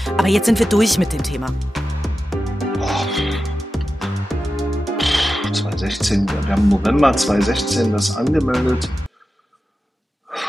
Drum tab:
HH |xxxxxxxxxxxxxxxx|xxxxxxxxxxxxxxxx|xxxxxxxxxxxxxxox|xxxxxxxxxxxxxxxx|
CP |----x-------x---|----x-------x---|----x-------x---|----x-------x---|
BD |---o--o-o-----o-|o--o------o---o-|---o----o-o---o-|o--o------o---o-|